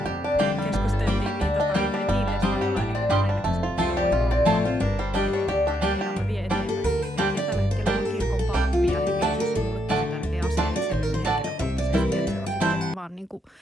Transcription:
Already playing: five-string banjo G3 D4
0.05 upright bass F1, steel-string acoustic guitar F2, five-string banjo G4, resonator guitar played with a steel bar G5
0.24 five-string banjo D4, resonator guitar played with a steel bar D5
0.39 steel-string acoustic guitar D3 G3 D4 G4, mandolin A#3 F4 D5 G5, five-string banjo G4
0.58 five-string banjo G3
0.73 upright bass G1, steel-string acoustic guitar G2, five-string banjo G3
0.92 resonator guitar played with a steel bar A4
1.07 steel-string acoustic guitar G3 A#3 D4 G4, five-string banjo G3, mandolin A#3 G4 D5 G5, resonator guitar played with a steel bar C5
1.26 five-string banjo G4, resonator guitar played with a steel bar C#5
1.41 upright bass D2, steel-string acoustic guitar D3, five-string banjo D4, resonator guitar played with a steel bar D5
1.60 five-string banjo D4, resonator guitar played with a steel bar D#5
1.74 steel-string acoustic guitar G3 A#3 D4 G4, five-string banjo G3, mandolin A#3 G4 D5 G5, resonator guitar played with a steel bar C5
1.94 five-string banjo D4, resonator guitar played with a steel bar D5
2.08 upright bass G1, steel-string acoustic guitar G2, five-string banjo G3, resonator guitar played with a steel bar D#5
2.27 five-string banjo D4, resonator guitar played with a steel bar F5
2.42 steel-string acoustic guitar G3 C4 D4 G4, five-string banjo G3, mandolin D4 G4 D#5 C6, resonator guitar played with a steel bar A5
2.61 five-string banjo G4, resonator guitar played with a steel bar F#5
2.76 upright bass A1, steel-string acoustic guitar A2, five-string banjo D4, resonator guitar played with a steel bar G5
2.95 five-string banjo C4, resonator guitar played with a steel bar D5
3.09 upright bass G1, steel-string acoustic guitar G2, five-string banjo G3, mandolin D4 G4 D#5 C6
3.29 five-string banjo D4
3.44 upright bass F1, steel-string acoustic guitar F2, five-string banjo A3
3.63 five-string banjo F4
3.78 upright bass C2, steel-string acoustic guitar F3 A3 C4 F4, five-string banjo A3, mandolin C4 F4 C5 A5, resonator guitar played with a steel bar F5
3.97 five-string banjo G4, resonator guitar played with a steel bar D5
4.11 upright bass A#1, steel-string acoustic guitar C3, five-string banjo F4, resonator guitar played with a steel bar D#5
4.31 five-string banjo C4, resonator guitar played with a steel bar D5
4.45 upright bass A1, steel-string acoustic guitar F3 A3 C4 F4, five-string banjo A3, mandolin C4 F4 C5 A5, resonator guitar played with a steel bar C#5
4.64 steel-string acoustic guitar C4 F4, five-string banjo F4, resonator guitar played with a steel bar C5
4.80 upright bass G1, steel-string acoustic guitar G2, five-string banjo D4, resonator guitar played with a steel bar A#4
4.99 five-string banjo G3, resonator guitar played with a steel bar C5
5.13 steel-string acoustic guitar G3 A#3 D4 G4, mandolin A#3 G4 D5 G5, five-string banjo D4, resonator guitar played with a steel bar D#5
5.33 five-string banjo D4, resonator guitar played with a steel bar C#5
5.48 upright bass D2, steel-string acoustic guitar D3, five-string banjo G4, resonator guitar played with a steel bar D5
5.67 five-string banjo D4, resonator guitar played with a steel bar G4
5.81 steel-string acoustic guitar G3 A#3 D4 G4, mandolin A#3 G4 D5 G5, five-string banjo D4
6.01 five-string banjo G4
6.16 upright bass G1, steel-string acoustic guitar G2, resonator guitar played with a steel bar A#4
6.50 steel-string acoustic guitar G3 A#3 D4 G4, five-string banjo G3 D4, mandolin A#3 G4 D5 G5
6.69 steel-string acoustic guitar A4
6.84 upright bass D2, steel-string acoustic guitar D3 A#4
7.02 steel-string acoustic guitar B4
7.17 steel-string acoustic guitar G3 A#3 D4 G4 C5, five-string banjo G3 D4, mandolin A#3 G4 D5 G5
7.36 steel-string acoustic guitar D4 G4 D5
7.52 upright bass G1, steel-string acoustic guitar G2 D5
7.71 steel-string acoustic guitar C5
7.85 steel-string acoustic guitar G3 A#3 D4 G4 A#4, five-string banjo G3 D4, mandolin A#3 G4 D5 G5
8.05 steel-string acoustic guitar A4
8.20 upright bass A#1, steel-string acoustic guitar A#2 A#4
8.39 steel-string acoustic guitar A4
8.53 upright bass C2, steel-string acoustic guitar C3 G4, five-string banjo G3 D4, mandolin A#3 G4 D5 G5
8.73 steel-string acoustic guitar F4
8.87 upright bass D2, steel-string acoustic guitar D3 F#4, resonator guitar played with a steel bar D5
9.07 steel-string acoustic guitar G4
9.21 steel-string acoustic guitar D3 A3 D4 F#4 A4, mandolin A3 F#4 D5 A5, five-string banjo A3 D4
9.40 steel-string acoustic guitar A#4
9.55 upright bass A1, steel-string acoustic guitar A2 A4
9.89 steel-string acoustic guitar D3 A3 D4 F#4, mandolin A3 F#4 D5 A5, five-string banjo A3 D4
10.23 upright bass D2, steel-string acoustic guitar D3
10.42 steel-string acoustic guitar A#4
10.57 steel-string acoustic guitar D3 A3 D4 F#4 C5, mandolin A3 F#4 D5 A5, five-string banjo A3 D4
10.76 steel-string acoustic guitar D4 F#4 D5
10.91 upright bass A1, steel-string acoustic guitar D#3 C5
11.03 steel-string acoustic guitar A#4
11.14 steel-string acoustic guitar C5
11.25 steel-string acoustic guitar D3 D5, mandolin A3 F#4 D5 A5, five-string banjo A3 D4
11.44 steel-string acoustic guitar D#5
11.59 upright bass C2, steel-string acoustic guitar C3 E5, resonator guitar played with a steel bar C5
11.78 steel-string acoustic guitar D5
11.93 steel-string acoustic guitar E3 G3 C4 E4 A#4, five-string banjo G3 C4 E4, mandolin C4 E4 C5 G5
12.12 steel-string acoustic guitar D5
12.27 upright bass G1, steel-string acoustic guitar G2 E5
12.46 steel-string acoustic guitar G5
12.60 steel-string acoustic guitar E3 G3 C4 E4 A5, five-string banjo G3 C4 E4, mandolin C4 E4 C5 G5
12.81 steel-string acoustic guitar F#5

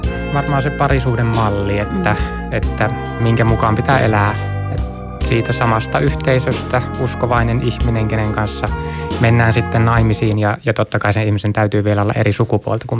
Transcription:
0.03 fingered electric bass A#1, tine electric piano A#2 A#3 C#4 F4 G#4, horn section F4 G#4 C5, tonewheel organ A#4 F5 G#5, kick, closed hi-hat
0.47 closed hi-hat
0.89 fingered electric bass C2, horn section C#4 F4 A#4, kick, closed hi-hat
1.33 fingered electric bass C#2, tine electric piano A#3 C#4 F4 G4, snare, closed hi-hat
1.42 tine electric piano G#4
1.77 horn section C#4 F4 G#4, closed hi-hat
2.19 fingered electric bass A#1, kick, closed hi-hat
2.62 fingered electric bass C2, tine electric piano C3 A#3 C4 E4 G4, horn section A#3 E4 G4, tonewheel organ E5 G5 C6, kick, closed hi-hat
3.06 closed hi-hat
3.48 fingered electric bass E2, kick, closed hi-hat
3.91 fingered electric bass G1, tine electric piano G2 A3 D4 F4 G4, horn section B3 D4 G4, tonewheel organ B4 F5 D6, snare, closed hi-hat
3.99 tine electric piano B3
4.35 snare, closed hi-hat
4.78 fingered electric bass B1, kick, closed hi-hat
5.20 fingered electric bass C2, tine electric piano C3 A#3 C4 D#4 G4, horn section D#4 G4 C5, tonewheel organ A#4 D#5 C6, kick, closed hi-hat
5.64 closed hi-hat
6.07 fingered electric bass D#2, horn section A#4, kick, closed hi-hat
6.50 fingered electric bass F1, tonewheel organ A3 F5 C#6, tine electric piano A3 C#4 D#4 F4, horn section C#4 D#4 G#4, snare, closed hi-hat
6.94 closed hi-hat
7.37 fingered electric bass B1, horn section F4 G#4, kick, closed hi-hat
7.79 fingered electric bass C#2, tine electric piano C#3 A#3 C#4 F4 G4, tonewheel organ A#4 F5 G#5, kick, closed hi-hat
7.89 tine electric piano G#4
8.24 closed hi-hat
8.66 fingered electric bass D#2, horn section A#4, kick, closed hi-hat
9.10 fingered electric bass F2, tine electric piano A#3 C#4 F4 A#4, horn section F4 G#4, snare, closed hi-hat
9.54 closed hi-hat
9.97 fingered electric bass A#1, kick, closed hi-hat

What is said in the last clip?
varmaan se parisuuden malli, että, mm. että minkä mukaan pitää elää. Siitä samasta yhteisöstä uskovainen ihminen, kenen kanssa mennään sitten naimisiin ja, ja totta kai sen ihmisen täytyy vielä olla eri sukupuolta kuin